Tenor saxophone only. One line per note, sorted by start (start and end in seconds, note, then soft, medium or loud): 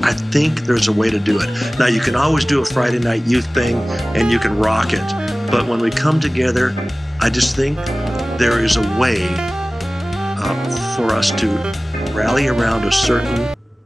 3.71 3.88 G#3 medium
3.90 4.04 C4 medium
4.02 4.20 F4 medium
4.20 4.36 G#4 loud
4.35 4.53 G4 loud
4.53 4.68 A#3 medium
4.67 4.85 C#4 medium
4.86 5.00 F4 medium
4.99 5.20 G4 loud
5.19 5.33 D#4 medium
5.32 5.50 A#3 medium
5.51 5.67 G3 medium
5.66 6.28 G#3 medium
7.77 7.93 F3 medium
7.92 8.12 G#3 medium
8.10 8.25 C4 loud
8.23 8.41 C#4 medium
8.42 8.58 D4 loud
8.56 8.74 D#4 medium
8.75 8.90 F4 loud
8.89 9.06 G4 loud
9.07 9.22 A#3 medium
9.20 9.37 C#4 medium
9.38 9.53 F4 loud
9.51 9.70 G4 loud
9.71 9.85 A#3 medium
9.83 10.04 C#4 medium
10.03 10.18 F4 loud
10.16 10.34 G4 loud
10.35 10.50 A#3 medium
10.48 10.68 C#4 medium
10.66 10.82 F4 loud
10.81 11.01 G4 loud
11.00 11.14 F4 loud
11.12 11.31 D4 medium
11.32 11.47 C#4 medium
11.45 11.63 C4 medium
11.64 11.71 G3 medium
12.28 12.43 C4 loud
12.42 12.62 D4 loud
12.60 12.74 E4 medium
12.73 12.91 F4 loud
12.91 13.07 G4 loud
13.06 13.26 D#4 loud
13.25 13.40 C#4 loud
13.38 13.54 D4 loud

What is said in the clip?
I think there's a way to do it. Now, you can always do a Friday night youth thing and you can rock it. But when we come together I just think there is a way uh, for us to rally around a certain